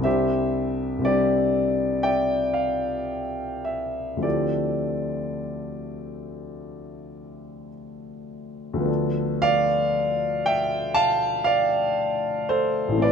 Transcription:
0.00 0.97 C2 soft
0.00 0.98 G3 soft
0.00 1.00 C4 soft
0.00 1.01 D4 soft
0.00 1.05 E5 medium
0.05 1.02 G4 medium
0.05 1.02 C5 medium
0.99 4.16 C2 soft
0.99 4.17 G3 soft
0.99 4.18 C4 soft
1.03 4.19 D4 soft
1.03 2.00 G4 medium
1.03 2.02 D5 medium
2.03 2.52 D5 medium
2.03 2.52 E5 medium
2.03 2.55 G5 medium
2.54 3.65 F5 medium
3.65 4.24 E5 medium
4.17 8.72 D2 soft
4.17 8.75 F3 soft
4.17 8.82 C4 soft
4.21 8.82 E4 soft
4.21 7.68 G4 soft
4.21 7.68 A4 soft
4.21 7.72 D5 medium
8.74 12.91 D2 medium
8.74 12.93 F3 soft
8.80 12.95 B3 soft
8.80 12.96 D4 soft
8.85 12.49 A4 soft
9.42 10.42 D5 medium
9.42 10.45 F5 loud
10.46 10.93 E5 medium
10.46 10.96 G5 medium
10.94 11.42 F5 medium
10.94 11.46 A5 loud
11.44 12.47 D5 medium
11.44 12.50 F5 medium
12.49 12.99 A4 medium
12.49 13.02 C5 medium
12.88 13.11 A1 soft
12.88 13.11 E3 soft
12.95 13.11 A3 soft
12.95 13.11 C4 soft
13.01 13.11 A4 soft
13.01 13.11 B4 medium
13.01 13.11 D5 medium

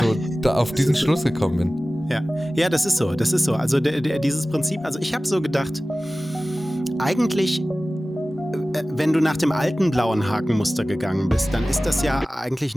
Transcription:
0.00 5.86 D#3 medium
0.00 0.47 F#3 medium
0.00 2.25 G#3 medium
0.00 0.47 B3 medium
0.00 2.25 F#4 medium
0.48 2.27 A#3 medium
0.48 2.27 C#4 medium
0.48 0.91 C#5 loud
0.94 1.15 D#5 medium
1.16 1.80 F5 medium
2.29 4.08 F#3 medium
2.29 4.08 B3 medium
2.29 11.27 F#4 medium
2.29 2.71 D#5 loud
2.74 2.95 F#5 medium
2.97 4.05 B4 medium
4.09 9.47 G#3 medium
4.09 5.88 C#4 medium
4.09 4.52 C#5 loud
4.54 4.76 D#5 medium
4.77 5.41 F5 medium
5.90 11.27 D#3 medium
5.90 7.68 F#3 medium
5.90 7.68 B3 medium
5.90 6.32 D#5 loud
6.35 6.56 F#5 medium
6.57 7.21 G#5 medium
7.70 9.49 C#4 medium
7.70 8.13 C#5 loud
8.16 8.37 D#5 medium
8.38 9.02 F5 medium
9.51 11.29 F#3 medium
9.51 11.29 B3 medium
9.51 9.93 D#5 loud
9.95 10.17 F#5 medium
10.18 11.27 B4 medium
11.31 12.25 F#1 loud
11.31 12.25 D#3 medium
11.31 12.25 G#3 medium
11.31 12.25 A#3 medium
11.31 12.25 C#4 medium
11.31 12.25 F#4 medium
11.31 11.74 C#5 loud
11.31 kick loud
11.31 closed hi-hat medium
11.31 downlifter medium
11.54 closed hi-hat medium
11.76 11.98 D#5 medium
11.76 closed hi-hat medium
11.99 12.25 F5 medium
11.99 closed hi-hat soft
12.10 closed hi-hat medium
12.21 snare loud
12.21 closed hi-hat medium

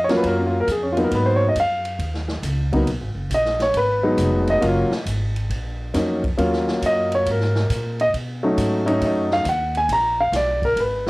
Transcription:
0.00 0.22 F2 medium
0.04 0.13 C#5 medium
0.09 0.64 F#3 medium
0.09 0.65 A#3 medium
0.09 0.36 C#4 medium
0.09 0.45 F4 medium
0.09 snare soft
0.09 ride soft
0.17 0.23 B4 medium
0.23 0.66 F#2 medium
0.23 0.39 A#4 medium
0.23 kick soft
0.23 ride medium
0.38 0.52 C#4 soft
0.46 0.56 F4 medium
0.60 0.67 A#4 medium
0.67 1.10 F2 medium
0.67 kick soft
0.67 hi-hat pedal medium
0.67 ride medium
0.71 0.84 G#4 medium
0.83 0.97 C#4 medium
0.92 1.01 F4 medium
0.97 1.52 F#3 medium
0.97 1.52 A#3 medium
0.97 1.53 B3 medium
0.97 1.53 D#4 medium
0.97 ride soft
1.04 1.11 A#4 medium
1.11 1.54 G#2 medium
1.11 kick soft
1.11 ride medium
1.15 1.27 B4 medium
1.26 1.40 C5 medium
1.36 1.45 C#5 medium
1.49 1.55 D#5 medium
1.55 1.98 F#2 medium
1.55 kick soft
1.55 hi-hat pedal medium
1.55 ride medium
1.60 2.85 F5 medium
1.85 ride soft
1.99 2.42 D#2 medium
1.99 kick soft
1.99 ride medium
2.14 snare soft
2.28 snare soft
2.43 2.85 C#2 medium
2.43 kick soft
2.43 hi-hat pedal medium
2.43 ride medium
2.72 2.85 F#3 medium
2.72 2.86 A#3 medium
2.72 2.86 B3 medium
2.72 2.86 D#4 medium
2.72 kick soft
2.72 ride soft
2.87 3.01 B1 medium
2.87 ride medium
3.01 3.14 G#1 medium
3.15 3.29 F#1 medium
3.30 3.73 A#1 medium
3.30 kick soft
3.30 hi-hat pedal medium
3.30 ride medium
3.34 3.61 D#5 medium
3.45 snare soft
3.59 3.75 C#5 medium
3.59 snare soft
3.59 ride soft
3.74 4.17 G#1 medium
3.74 4.45 B4 medium
3.74 kick soft
3.74 ride medium
4.03 4.59 F#3 medium
4.03 4.60 G#3 medium
4.03 4.60 B3 medium
4.03 4.60 D#4 medium
4.17 4.61 F1 loud
4.17 kick soft
4.17 hi-hat pedal medium
4.17 ride medium
4.47 4.63 D#5 medium
4.47 ride soft
4.61 4.89 F#1 medium
4.61 4.88 F#3 medium
4.61 4.89 A#3 medium
4.61 4.89 C#4 medium
4.61 4.89 F4 medium
4.61 kick soft
4.61 ride medium
4.91 snare medium
5.06 5.49 G#1 medium
5.06 kick soft
5.06 hi-hat pedal medium
5.06 ride medium
5.36 ride soft
5.50 5.93 A#1 medium
5.50 kick soft
5.50 ride medium
5.94 6.37 F2 medium
5.94 6.21 F#3 medium
5.94 6.21 A#3 medium
5.94 6.21 C#4 medium
5.94 6.21 D#4 medium
5.94 kick soft
5.94 snare soft
5.94 hi-hat pedal soft
5.94 ride medium
6.24 kick medium
6.24 ride soft
6.37 6.81 D#2 medium
6.37 7.61 F#3 medium
6.37 7.61 A#3 medium
6.37 7.61 C#4 medium
6.37 7.61 F4 medium
6.37 kick soft
6.37 ride medium
6.53 snare soft
6.68 snare soft
6.82 7.25 F#2 medium
6.82 kick soft
6.82 hi-hat pedal soft
6.82 ride medium
6.86 7.13 D#5 medium
7.12 7.27 C#5 medium
7.12 ride soft
7.26 7.68 G#2 medium
7.26 kick soft
7.26 ride medium
7.31 7.98 A#4 medium
7.41 snare soft
7.55 snare soft
7.70 8.12 A#2 medium
7.70 kick soft
7.70 hi-hat pedal medium
7.70 ride medium
8.00 8.09 D#5 medium
8.00 ride soft
8.13 8.56 B2 medium
8.13 kick soft
8.13 ride medium
8.43 8.84 F#3 medium
8.43 8.84 A3 medium
8.43 8.84 C#4 medium
8.43 8.85 D#4 medium
8.57 9.00 G#2 medium
8.57 kick soft
8.57 hi-hat pedal medium
8.57 ride medium
8.86 9.42 F#3 medium
8.86 9.42 A3 medium
8.86 9.43 C#4 medium
8.86 9.43 D#4 medium
8.86 ride soft
9.01 9.44 F#2 medium
9.01 kick soft
9.01 ride medium
9.05 9.32 D#5 medium
9.31 9.46 F5 loud
9.31 snare soft
9.45 9.88 D#2 loud
9.45 kick soft
9.45 hi-hat pedal medium
9.45 ride medium
9.49 9.76 F#5 medium
9.75 9.90 G#5 medium
9.75 ride soft
9.89 10.31 A#1 medium
9.89 kick soft
9.89 ride medium
9.93 10.20 A#5 medium
10.21 10.34 F5 medium
10.32 10.75 B1 medium
10.32 10.63 D5 medium
10.32 kick soft
10.32 snare soft
10.32 hi-hat pedal medium
10.32 ride medium
10.62 10.78 A#4 medium
10.62 kick medium
10.62 ride soft
10.76 11.10 G#1 medium
10.76 kick soft
10.76 ride medium
10.80 11.07 B4 medium
11.06 snare medium

